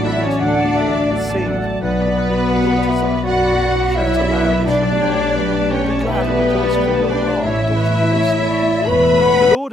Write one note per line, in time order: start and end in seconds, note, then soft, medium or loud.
0.00 1.77 A1 medium
0.00 1.84 A1 medium
0.00 1.85 A2 medium
0.00 1.10 F#3 medium
0.00 0.16 A3 medium
0.00 0.92 A3 medium
0.00 0.16 F#4 medium
0.00 2.33 F#4 medium
0.00 0.57 A4 medium
0.00 0.16 D5 medium
0.00 0.41 D5 medium
0.00 0.22 E5 medium
0.05 0.22 E4 medium
0.05 0.23 E4 loud
0.05 0.23 A4 medium
0.05 0.23 E5 medium
0.05 0.40 F#5 medium
0.05 0.23 F#5 medium
0.16 0.38 A3 medium
0.16 0.38 F#4 medium
0.16 0.38 D5 medium
0.22 0.40 C#4 medium
0.22 0.41 C#4 medium
0.22 0.40 C#5 medium
0.22 0.41 D5 medium
0.22 4.13 A5 medium
0.22 0.41 A5 medium
0.39 0.63 D2 medium
0.39 1.46 D4 medium
0.39 1.46 D4 loud
0.39 0.57 A4 medium
0.39 1.46 D5 medium
0.39 0.78 F#5 medium
0.39 0.57 F#5 medium
0.39 2.87 F#5 medium
0.58 1.84 A4 medium
0.58 0.76 D5 medium
0.58 0.76 A5 medium
0.64 0.85 A3 medium
0.64 0.85 F#4 medium
0.64 0.85 D5 medium
0.77 0.94 A4 medium
0.77 1.12 E5 medium
0.77 0.94 F#5 medium
0.87 1.08 A3 medium
0.87 1.08 F#4 medium
0.87 1.09 D5 medium
0.93 1.28 A3 medium
0.93 1.11 D5 medium
0.93 1.11 A5 medium
1.10 1.45 F#3 medium
1.10 1.31 A3 medium
1.10 1.32 F#4 medium
1.10 1.28 A4 medium
1.10 1.81 D5 medium
1.10 1.32 D5 medium
1.10 1.28 F#5 medium
1.29 1.63 A3 medium
1.29 1.47 D5 medium
1.29 1.47 A5 medium
1.34 1.55 A3 medium
1.34 1.56 F#4 medium
1.34 1.56 D5 medium
1.46 2.15 F#3 medium
1.46 1.64 A4 medium
1.46 1.64 F#5 medium
1.57 1.78 A3 medium
1.57 1.79 F#4 medium
1.57 1.79 D5 medium
1.64 1.84 A3 medium
1.64 1.82 D5 medium
1.64 1.82 A5 medium
1.80 2.04 B1 medium
1.80 7.40 B1 medium
1.80 4.66 B2 medium
1.80 3.21 B3 loud
1.80 3.21 B3 medium
1.80 3.21 B4 loud
1.80 3.22 B4 loud
1.80 1.99 B4 medium
1.80 2.51 D5 loud
1.80 1.98 F#5 medium
1.99 3.95 B3 medium
1.99 2.17 D5 medium
1.99 2.17 B5 medium
2.06 2.26 F#3 medium
2.06 2.26 F#4 medium
2.06 2.27 D5 medium
2.17 3.78 F#3 medium
2.17 2.34 B4 medium
2.17 2.34 F#5 medium
2.29 2.50 F#3 medium
2.29 2.50 F#4 medium
2.29 2.50 D5 medium
2.34 2.69 F#4 medium
2.34 2.51 D5 medium
2.34 2.52 B5 medium
2.51 2.74 F#3 medium
2.51 2.74 F#4 medium
2.51 2.69 B4 medium
2.51 2.74 D5 medium
2.51 2.90 F#5 medium
2.51 2.69 F#5 medium
2.70 3.42 F#4 medium
2.70 2.89 D5 medium
2.70 2.89 B5 medium
2.77 2.99 F#3 medium
2.77 2.99 F#4 medium
2.77 2.99 D5 medium
2.88 3.08 B4 medium
2.88 3.25 E5 medium
2.88 3.24 F#5 medium
2.88 3.08 F#5 medium
3.02 3.23 F#3 medium
3.02 3.24 F#4 medium
3.02 3.24 D5 medium
3.06 3.25 D5 medium
3.06 6.96 B5 medium
3.06 3.26 B5 medium
3.23 3.50 F#2 medium
3.23 3.95 F#4 loud
3.23 3.95 F#4 medium
3.23 3.42 B4 medium
3.23 3.72 D5 medium
3.23 4.68 F#5 medium
3.23 3.42 F#5 medium
3.23 3.96 F#5 medium
3.23 3.95 F#5 medium
3.43 4.69 F#4 medium
3.43 3.61 D5 medium
3.43 3.61 B5 medium
3.51 3.71 F#3 medium
3.51 3.72 F#4 medium
3.51 3.72 D5 medium
3.62 3.79 B4 medium
3.62 3.79 F#5 medium
3.75 3.95 F#3 medium
3.75 3.95 F#4 medium
3.79 4.13 F#3 medium
3.79 3.96 D5 medium
3.79 3.96 B5 medium
3.94 4.30 B3 medium
3.94 4.65 E4 loud
3.94 4.66 E4 medium
3.94 4.13 B4 medium
3.94 4.30 C#5 medium
3.94 4.66 E5 medium
3.94 4.13 F#5 medium
3.98 4.18 F#3 medium
3.98 4.18 F#4 medium
3.98 4.19 D5 medium
3.98 4.67 E5 medium
4.14 4.48 F#3 medium
4.14 4.31 D5 medium
4.14 4.31 B5 medium
4.21 4.41 F#3 medium
4.21 4.41 F#4 medium
4.21 4.41 D5 medium
4.31 7.47 B3 medium
4.31 4.49 B4 medium
4.31 4.65 B4 medium
4.31 4.49 F#5 medium
4.45 4.65 F#3 medium
4.45 4.65 F#4 medium
4.45 4.65 D5 medium
4.49 4.69 F#3 medium
4.49 4.66 D5 medium
4.49 4.66 B5 medium
4.65 4.89 B1 medium
4.65 7.47 B2 medium
4.65 5.68 D4 loud
4.65 5.71 D4 medium
4.65 4.82 B4 medium
4.65 5.69 D5 medium
4.65 5.70 D5 medium
4.65 5.03 D5 medium
4.65 4.82 G5 medium
4.83 6.73 G3 medium
4.83 5.01 D5 medium
4.83 5.01 A5 medium
4.91 5.11 A3 medium
4.91 5.11 G4 medium
4.91 5.12 D5 medium
5.01 6.56 A3 medium
5.01 5.19 B4 medium
5.01 5.37 C#5 medium
5.01 5.19 G5 medium
5.13 5.34 A3 medium
5.13 5.34 G4 medium
5.13 5.34 D5 medium
5.19 7.47 G4 medium
5.19 5.36 D5 medium
5.19 5.36 A5 medium
5.36 5.57 A3 medium
5.36 5.57 G4 medium
5.36 5.81 B4 medium
5.36 5.53 B4 medium
5.36 5.58 D5 medium
5.36 5.53 G5 medium
5.53 6.22 A4 medium
5.53 5.71 D5 medium
5.53 5.71 A5 medium
5.60 5.80 A3 medium
5.60 5.80 G4 medium
5.60 5.80 D5 medium
5.71 6.06 C#4 medium
5.71 5.88 B4 medium
5.71 6.06 C#5 medium
5.71 5.88 G5 medium
5.71 6.04 G5 medium
5.83 6.03 A3 soft
5.83 6.03 G4 medium
5.83 6.04 D5 medium
5.89 6.06 D5 medium
5.89 6.05 A5 medium
5.89 7.47 D6 medium
6.03 6.28 B1 medium
6.03 7.09 B3 loud
6.03 7.10 B3 medium
6.03 7.09 B4 medium
6.03 7.10 B4 medium
6.03 6.22 B4 medium
6.03 6.74 E5 loud
6.03 7.47 G5 medium
6.03 6.22 G5 medium
6.23 8.30 A4 medium
6.23 6.40 D5 medium
6.23 6.40 A5 medium
6.29 6.49 A3 medium
6.29 6.49 G4 medium
6.29 6.50 D5 medium
6.40 6.57 B4 medium
6.40 7.47 D5 medium
6.40 6.57 G5 medium
6.52 6.73 A3 medium
6.52 6.73 G4 medium
6.52 6.73 D5 medium
6.58 6.91 A3 medium
6.58 6.75 D5 medium
6.58 6.75 A5 medium
6.73 7.08 G3 medium
6.73 6.96 A3 medium
6.73 6.96 G4 medium
6.73 6.91 B4 medium
6.73 7.10 D5 medium
6.73 6.96 D5 medium
6.73 6.91 G5 medium
6.92 7.25 A3 medium
6.92 7.10 D5 medium
6.92 7.09 A5 medium
6.98 7.18 A3 medium
6.98 7.19 G4 medium
6.98 7.19 D5 medium
7.09 7.46 G3 medium
7.09 7.45 D4 medium
7.09 7.42 B4 medium
7.09 7.27 B4 medium
7.09 7.43 D5 medium
7.09 7.44 D5 medium
7.09 7.27 G5 medium
7.20 7.41 A3 medium
7.20 7.42 G4 medium
7.20 7.42 D5 medium
7.26 7.77 A3 medium
7.26 7.45 D5 medium
7.26 7.44 A5 medium
7.42 7.66 A1 medium
7.42 8.02 A1 medium
7.42 9.55 A2 medium
7.42 8.83 E4 loud
7.42 8.86 E4 medium
7.42 7.78 C#5 medium
7.42 7.60 C#5 medium
7.42 8.82 E5 medium
7.42 7.60 E5 medium
7.42 8.86 E5 loud
7.61 9.55 E3 medium
7.61 7.78 E5 medium
7.68 7.88 A3 medium
7.68 7.88 E4 soft
7.68 7.88 C#5 medium
7.76 9.38 A3 medium
7.76 8.14 B4 medium
7.76 7.96 C#5 medium
7.90 8.11 A3 medium
7.90 8.11 E4 medium
7.90 8.11 C#5 medium
7.95 9.55 E4 medium
7.95 8.13 E5 medium
8.12 8.35 A3 medium
8.12 8.50 C#5 medium
8.12 8.31 C#5 medium
8.12 8.35 C#5 medium
8.31 9.02 A4 medium
8.31 8.49 E5 medium
8.38 8.59 A3 medium
8.38 8.60 E4 medium
8.38 8.60 C#5 medium
8.48 8.68 C#5 medium
8.48 8.86 D5 medium
8.62 8.83 A3 soft
8.62 8.84 E4 soft
8.62 8.84 C#5 medium
8.67 8.86 E5 medium
8.67 9.55 C#6 medium
8.85 9.45 E1 medium
8.85 9.09 E2 medium
8.85 9.55 B4 loud
8.85 9.03 C#5 medium
8.85 9.23 E5 medium
8.85 9.55 E5 medium
8.85 9.55 B5 loud
9.03 9.55 A4 medium
9.03 9.22 E5 medium
9.12 9.32 A3 medium
9.12 9.32 E4 medium
9.12 9.32 C#5 medium
9.22 9.55 C#5 medium
9.22 9.39 C#5 medium
9.22 9.55 F#5 medium
9.34 9.55 A3 medium
9.34 9.55 C#5 medium
9.39 9.55 A3 soft
9.39 9.55 E5 medium